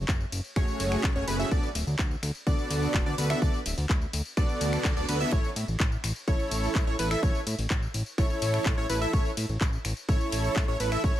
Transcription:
0.08 F#1, kick, clap, tambourine
0.20 tambourine
0.32 F#1, open hi-hat, ride, tambourine
0.44 tambourine
0.56 F#1 A3 C#4 F#4 G#4 C#5, finger snap, kick, tambourine
0.68 tambourine
0.80 F#1, open hi-hat, ride, tambourine
0.92 finger snap, tambourine
1.04 F#2, kick, clap, tambourine
1.16 F#1 A3 C#4 F#4 G#4 C#5
1.27 F#1 A3 C#4 F#4 G#4 B4, open hi-hat, ride, tambourine
1.39 A3 C#4 F#4 G#4 E5, tambourine
1.51 D2 B3 D5, kick, tambourine
1.63 tambourine
1.75 D1, open hi-hat, ride, tambourine
1.87 D2, tambourine
1.99 D2, kick, clap, tambourine
2.11 tambourine
2.23 D2, finger snap, open hi-hat, ride, tambourine
2.35 tambourine
2.47 D2 B3 D4 F#4 A4 D5, kick, tambourine
2.59 tambourine
2.70 D2, open hi-hat, ride, tambourine
2.82 tambourine
2.94 D1, kick, clap, tambourine
3.06 D2 B3 D4 F#4 A4 D5
3.18 D2 B3 D4 F#4 A4 B4, open hi-hat, ride, tambourine
3.30 B3 D4 F#4 A4 E5, finger snap, tambourine
3.42 D2 D4 F#4 A4 D5, kick, tambourine
3.54 tambourine
3.66 D1, open hi-hat, ride, tambourine
3.78 D2, open hi-hat, tambourine
3.89 D2, kick, clap, tambourine
4.01 tambourine
4.13 D2, open hi-hat, ride, tambourine
4.25 tambourine
4.37 D2 B3 D4 F#4 A4 D5, finger snap, kick, tambourine, reverse cymbal
4.49 tambourine
4.61 D2, open hi-hat, ride, tambourine
4.73 finger snap, tambourine
4.85 D2, kick, clap, tambourine
4.97 D1 B3 D4 F#4 A4 D5, tambourine
5.09 D2 B3 D4 F#4 A4 B4, open hi-hat, ride, tambourine
5.20 B3 D4 F#4 A4 E5, tambourine
5.32 A1 E4 A4 C#5, kick, tambourine
5.44 tambourine
5.56 A2, open hi-hat, ride, tambourine
5.68 A1, tambourine
5.80 A1, kick, clap, tambourine
5.92 tambourine
6.04 A1, finger snap, open hi-hat, ride, tambourine
6.16 tambourine
6.28 A1 E4 A4 C#5, kick, tambourine
6.40 tambourine
6.51 A1, open hi-hat, ride, tambourine
6.63 tambourine
6.75 A2, kick, clap, tambourine
6.87 A1 E4 A4 C#5
6.99 A1 E4 A4 B4, open hi-hat, ride, tambourine
7.11 E4 A4 E5, finger snap, tambourine
7.23 A1 A4 C#5, kick, tambourine
7.35 tambourine
7.47 A2, open hi-hat, ride, tambourine
7.59 A1, open hi-hat, tambourine
7.70 A1, kick, clap, tambourine
7.82 tambourine
7.94 A1, open hi-hat, ride, tambourine
8.06 tambourine
8.18 A1 E4 A4 C#5, finger snap, kick, tambourine
8.30 tambourine
8.42 A1, open hi-hat, ride, tambourine
8.54 finger snap, tambourine
8.66 A2, kick, clap, tambourine
8.78 A1 E4 A4 C#5
8.90 A1 E4 A4 B4, open hi-hat, ride, tambourine
9.01 E4 A4 E5, tambourine
9.13 A1 E4 A4 C#5, kick, tambourine
9.25 tambourine
9.37 A2, open hi-hat, ride, tambourine
9.49 A1, tambourine
9.61 A1, kick, clap, tambourine
9.73 tambourine
9.85 A1, finger snap, open hi-hat, ride, tambourine
9.97 tambourine
10.09 A1 E4 A4 C#5, kick, tambourine
10.21 tambourine
10.32 A1, open hi-hat, ride, tambourine
10.44 tambourine
10.56 A2, kick, clap, tambourine
10.68 A1 E4 A4 C#5
10.80 A1 E4 A4 B4, open hi-hat, ride, tambourine
10.92 E4 A4 E5, finger snap, tambourine
11.04 A1 E4 A4 C#5, kick, tambourine
11.16 tambourine

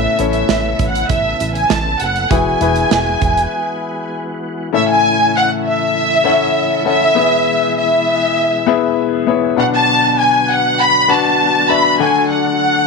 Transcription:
Already playing: A2 C#3 A3 B3 C#4 E4 A4 B4 E5
0.19 A1 C#4 E4 A4 C#5, closed hi-hat
0.30 E5, closed hi-hat
0.49 A1, snare, closed hi-hat
0.79 A1, kick, closed hi-hat
0.90 F#5
0.95 closed hi-hat
1.09 A1 E5, kick, closed hi-hat
1.40 A1, closed hi-hat
1.55 G#5, closed hi-hat
1.70 A1 A5, snare, closed hi-hat
2.00 F#1 F#5, closed hi-hat
2.16 closed hi-hat
2.31 E1 E3 G#3 E4 F#4 G#4 B4 G#5, kick, closed hi-hat
2.61 E1 E4 F#4 G#4 B4, closed hi-hat
2.76 closed hi-hat
2.91 E1, snare, closed hi-hat
3.21 E1, kick, closed hi-hat
3.37 closed hi-hat
4.73 A2 C#3 E3 A3 C#4 E4 A4 C#5 E5
4.90 G#5
5.37 F#5
5.67 E5
6.24 C#4 E4 A4 C#5 F#5
6.85 C#4 E4 A4 C#5 E5 F#5
7.15 B2 E3 G#3 B3 E4 G#4 B4 E5
7.79 E5
8.66 B3 E4 G#4 B4 E5
9.27 B3 E4 G#4 B4 C#5
9.56 B2 D3 F#3 B3 D4 F#4 B4 D5 F#5
9.75 A5
10.21 G#5
10.51 F#5
10.81 B5
11.08 D4 F#4 B4 D5 F#5 A5
11.69 D4 F#4 B4 D5 E5 B5
11.99 D3 F#3 A3 D4 F#4 A4 D5 F#5 G#5
12.31 F#5

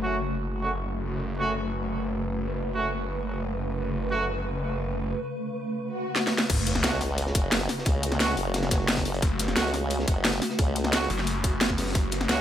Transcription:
Already playing: F#1 C#3 A3 F#4
0.02 A3 C#4 F#4
0.62 A3 C#4 F#4
1.04 F#1 B4
1.38 A3 C#4 F#4
2.75 A3 C#4 F#4
4.11 A3 C#4 F#4
5.82 swell
6.16 snare
6.27 snare
6.38 snare
6.49 F#1 C#3 A3 F#4, kick, closed hi-hat, crash, sub drop
6.67 snare, closed hi-hat
6.75 snare
6.84 C#2 A3 C#4 F#4, snare, closed hi-hat
6.92 closed hi-hat
7.01 snare, closed hi-hat, open hi-hat
7.18 closed hi-hat
7.26 snare
7.35 F#1, kick, closed hi-hat
7.51 snare, closed hi-hat
7.69 snare, closed hi-hat, open hi-hat
7.78 snare
7.85 C#2, kick, closed hi-hat
8.03 closed hi-hat
8.12 snare
8.20 A3 C#4 F#4, snare, closed hi-hat
8.28 snare
8.37 F#1, closed hi-hat, open hi-hat
8.54 snare, closed hi-hat
8.63 snare
8.71 kick, snare, closed hi-hat
8.80 snare
8.88 snare, closed hi-hat
8.97 kick, snare, closed hi-hat
9.05 snare, open hi-hat
9.14 closed hi-hat
9.22 F#1, kick, closed hi-hat
9.39 snare, closed hi-hat
9.48 snare
9.56 C#2 A3 C#4 F#4, snare, closed hi-hat
9.65 closed hi-hat
9.74 snare, closed hi-hat, open hi-hat
9.90 closed hi-hat
9.99 snare
10.08 F#1, kick, closed hi-hat
10.24 snare, closed hi-hat
10.33 closed hi-hat
10.42 snare, closed hi-hat, open hi-hat
10.49 snare
10.59 C#2, kick, closed hi-hat
10.76 closed hi-hat
10.84 snare
10.93 A3 C#4 F#4, snare, closed hi-hat
11.01 snare
11.10 F#1, closed hi-hat, open hi-hat
11.19 snare
11.27 closed hi-hat
11.44 kick, closed hi-hat
11.61 snare, closed hi-hat
11.70 kick, snare
11.78 snare, closed hi-hat, open hi-hat
11.82 snare, closed hi-hat
11.87 snare, closed hi-hat
11.90 snare, closed hi-hat
11.95 F#1 G#4, kick, closed hi-hat
12.12 snare, closed hi-hat
12.21 snare
12.29 C#2 A3 C#4 F#4, snare, closed hi-hat
12.37 closed hi-hat

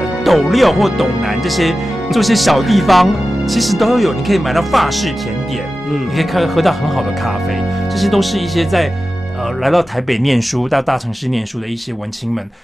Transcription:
Already playing: D#2 F#3 B3 D#4 F4 F#4 B4 F#5
0.12 B3 B4
0.42 F#4
0.69 C#2 G#3 A#3 D#4 F#4 G#4 G#5
1.02 A#4
1.31 F4 F#4
1.61 F4
1.89 F#3 A#3 C#4 F#4 F#5
2.21 F#3
2.50 A#3 A#4
2.82 F#4
3.12 C#2 F3 G#3 B3 D#4 F4 G#4 F5
3.46 B4
3.79 G#4
4.14 F#4
4.50 F3 G#3 C#4 G#4 G#5
4.88 D#4
5.28 B4
5.68 G#4
6.06 F#1 F#2 F#3 A#3 C#4 F#4 C#5 F#5
6.14 F#3
6.21 A#3
6.28 C#4
6.35 C#5

